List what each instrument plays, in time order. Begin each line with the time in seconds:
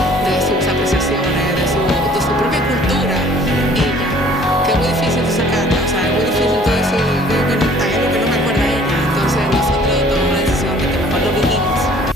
Already playing: fingered electric bass F#1, overdriven electric guitar F#2 C#3 B3 F#4, string machine F#4 B4 C#5 B5
0.29 fingered electric bass F#1, overdriven electric guitar C#4, ride
0.61 fingered electric bass F#1, overdriven electric guitar F#4, ride
0.92 fingered electric bass C#2, overdriven electric guitar C#3, string machine G#4 E5, kick, ride
1.24 fingered electric bass C#2, overdriven electric guitar E3, ride
1.57 fingered electric bass C#2, overdriven electric guitar B3, ride
1.88 fingered electric bass C#2, overdriven electric guitar G#4, kick, snare, ride
2.20 fingered electric bass C#2, overdriven electric guitar C#4, ride
2.52 fingered electric bass C#2, overdriven electric guitar G#4, ride
2.83 fingered electric bass F#1, overdriven electric guitar F#2, string machine B4 F#5 C#6, kick, ride
3.15 fingered electric bass F#1, overdriven electric guitar C#3, ride
3.47 fingered electric bass F#1, overdriven electric guitar B3, ride
3.79 fingered electric bass F#1, overdriven electric guitar F#4, kick, snare, ride
4.10 fingered electric bass F#1, overdriven electric guitar C#4, ride
4.42 fingered electric bass F#1, overdriven electric guitar F#4, ride
4.74 fingered electric bass E1, overdriven electric guitar E3, string machine D#5 G#5 D#6, kick, ride
5.06 fingered electric bass E1, overdriven electric guitar G#3, ride
5.38 fingered electric bass E1, overdriven electric guitar B3, ride
5.70 fingered electric bass E1, overdriven electric guitar G#4, kick, snare, ride
6.02 fingered electric bass E1, overdriven electric guitar D#4, ride
6.34 fingered electric bass F1, overdriven electric guitar G#4, ride
6.65 fingered electric bass F#1, overdriven electric guitar F#2, string machine C#5 F#5 C#6, kick, crash
6.97 fingered electric bass F#1, overdriven electric guitar C#3, ride
7.29 fingered electric bass F#1, overdriven electric guitar B3, ride
7.60 fingered electric bass F#1, overdriven electric guitar F#4, kick, snare, ride
7.93 fingered electric bass F#1, overdriven electric guitar C#4, ride
8.25 fingered electric bass D#2, overdriven electric guitar F#4, ride
8.57 fingered electric bass C#2, overdriven electric guitar C#3, string machine E5 G#5, kick, ride
8.89 fingered electric bass C#2, overdriven electric guitar E3, ride
9.20 fingered electric bass C#2, overdriven electric guitar B3, ride
9.52 fingered electric bass C#2, overdriven electric guitar G#4, kick, snare, ride
9.83 fingered electric bass C#2, overdriven electric guitar C#4, ride
10.15 fingered electric bass F2, overdriven electric guitar G#4, ride
10.47 fingered electric bass F#1, overdriven electric guitar F#2, string machine C#5 F#5 C#6, kick, ride
10.79 fingered electric bass F#1, overdriven electric guitar C#3, ride
11.11 fingered electric bass F#1, overdriven electric guitar B3, ride
11.43 fingered electric bass F#1, overdriven electric guitar F#4, kick, snare, ride
11.75 fingered electric bass F#1, overdriven electric guitar C#4, ride
12.07 fingered electric bass F#1, overdriven electric guitar F#4, ride